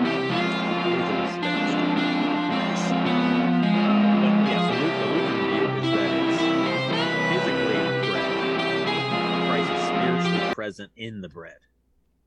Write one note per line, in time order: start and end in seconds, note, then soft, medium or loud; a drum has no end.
0.00 0.28 C3 loud
0.00 0.16 E3 medium
0.00 0.16 G3 medium
0.04 0.17 C4 medium
0.04 0.16 E4 medium
0.04 0.32 G4 medium
0.17 muted overdriven electric guitar stroke medium
0.30 0.84 F3 loud
0.30 0.73 G#3 loud
0.30 0.72 C4 loud
0.30 1.44 F4 loud
0.30 0.70 F4 loud
0.71 0.85 G#3 medium
0.71 0.86 C4 medium
0.71 0.86 F4 medium
0.85 1.10 F3 loud
0.85 1.11 G#3 loud
0.85 1.12 C4 loud
0.85 1.12 F4 loud
1.11 1.53 F3 medium
1.11 1.26 G#3 medium
1.11 1.27 C4 medium
1.11 1.25 F4 medium
1.26 muted overdriven electric guitar stroke medium
1.43 1.96 D4 loud
1.54 1.68 G#3 medium
1.54 1.69 C4 medium
1.54 1.69 F4 medium
1.68 1.95 F3 medium
1.68 1.82 G#3 medium
1.68 1.82 C4 medium
1.68 1.80 F4 medium
1.81 1.95 G#3 medium
1.81 1.97 C4 medium
1.81 1.97 F4 medium
1.96 2.21 F3 loud
1.96 2.21 G#3 loud
1.96 2.23 C4 loud
1.96 2.47 D4 loud
1.96 2.23 F4 loud
2.22 2.48 F3 medium
2.22 2.35 G#3 medium
2.22 2.36 C4 medium
2.22 2.34 F4 medium
2.36 muted overdriven electric guitar stroke medium
2.49 3.03 F3 loud
2.49 2.91 G#3 loud
2.49 2.91 C4 loud
2.49 3.06 C4 medium
2.49 2.89 F4 loud
2.90 3.04 G#3 medium
2.90 3.05 C4 medium
2.90 3.05 F4 medium
3.04 3.31 F3 loud
3.04 3.32 G#3 loud
3.04 3.62 B3 medium
3.04 3.34 C4 loud
3.04 3.33 F4 loud
3.32 3.74 F3 medium
3.32 3.45 G#3 medium
3.32 3.46 C4 medium
3.32 3.44 F4 medium
3.46 muted overdriven electric guitar stroke medium
3.62 4.40 G#3 loud
3.74 3.87 G#3 medium
3.74 3.88 C4 medium
3.74 3.88 F4 medium
3.87 4.13 F3 medium
3.87 4.02 G#3 medium
3.87 4.01 C4 medium
3.87 4.00 F4 medium
4.01 4.13 G#3 medium
4.01 4.14 C4 medium
4.01 4.14 F4 medium
4.14 4.40 F3 loud
4.14 4.40 G#3 loud
4.14 4.42 C4 loud
4.14 4.42 F4 loud
4.41 4.67 F3 medium
4.41 4.54 G#3 medium
4.41 4.55 C4 medium
4.41 4.54 F4 medium
4.46 4.72 G#4 loud
4.55 muted overdriven electric guitar stroke medium
4.68 5.24 C3 medium
4.68 5.25 E3 loud
4.68 5.13 G3 medium
4.68 5.12 C4 loud
4.68 5.11 E4 loud
4.68 5.85 G4 loud
5.11 5.25 G3 medium
5.11 5.26 C4 medium
5.11 5.26 E4 medium
5.24 6.33 C3 medium
5.24 5.52 E3 medium
5.24 5.53 G3 loud
5.24 5.53 C4 loud
5.24 5.54 E4 loud
5.52 5.65 E3 medium
5.52 5.65 G3 medium
5.52 5.66 C4 medium
5.52 5.65 E4 medium
5.66 muted overdriven electric guitar stroke medium
5.83 6.38 E4 loud
5.93 6.06 G3 medium
5.93 6.07 C4 medium
5.93 6.07 E4 medium
6.06 6.33 E3 medium
6.06 6.21 G3 medium
6.06 6.21 C4 medium
6.06 6.19 E4 medium
6.20 6.33 G3 medium
6.20 6.35 C4 medium
6.20 6.35 E4 medium
6.34 6.88 C3 loud
6.34 6.60 E3 loud
6.34 6.61 G3 loud
6.34 6.62 C4 loud
6.34 6.62 E4 loud
6.39 6.66 E4 loud
6.61 6.76 E3 medium
6.61 6.76 G3 medium
6.61 6.76 C4 medium
6.61 6.75 E4 medium
6.66 6.93 C5 loud
6.76 muted overdriven electric guitar stroke medium
6.89 7.44 C3 loud
6.89 7.45 E3 loud
6.89 7.32 G3 loud
6.89 7.32 C4 loud
6.89 7.30 E4 loud
6.89 8.06 B4 loud
7.31 7.45 G3 medium
7.31 7.47 C4 medium
7.31 7.46 E4 medium
7.45 8.01 C3 loud
7.45 7.72 E3 loud
7.45 7.72 G3 loud
7.45 7.74 C4 loud
7.45 7.74 E4 loud
7.73 7.87 E3 medium
7.73 7.86 G3 medium
7.73 7.87 C4 medium
7.73 7.86 E4 medium
7.87 muted overdriven electric guitar stroke medium
8.03 8.58 G4 loud
8.15 8.28 G3 medium
8.15 8.30 C4 medium
8.15 8.30 E4 medium
8.28 8.55 E3 medium
8.28 8.43 G3 medium
8.28 8.43 C4 medium
8.28 8.41 E4 medium
8.42 8.56 G3 medium
8.42 8.57 C4 medium
8.42 8.56 E4 medium
8.56 9.10 C3 loud
8.56 8.82 E3 loud
8.56 8.83 G3 loud
8.56 8.84 C4 loud
8.56 8.83 E4 loud
8.56 8.83 G4 loud
8.83 8.98 E3 medium
8.83 8.97 G3 medium
8.83 8.98 C4 medium
8.83 8.97 E4 medium
8.83 10.25 G#4 loud
8.98 muted overdriven electric guitar stroke medium
9.11 9.66 F3 medium
9.11 9.54 G#3 loud
9.11 9.53 C4 loud
9.11 9.52 F4 loud
9.53 9.66 G#3 medium
9.53 9.67 C4 medium
9.53 9.68 F4 medium
9.66 9.93 F3 loud
9.66 9.94 G#3 loud
9.66 9.95 C4 loud
9.66 9.95 F4 loud
9.94 10.36 F3 medium
9.94 10.07 G#3 medium
9.94 10.07 C4 loud
9.94 10.06 F4 loud
10.08 muted overdriven electric guitar stroke medium
10.25 10.53 G4 loud
10.35 10.49 G#3 medium
10.35 10.50 C4 medium
10.35 10.50 F4 medium
10.50 10.53 F3 medium
10.50 10.53 G#3 medium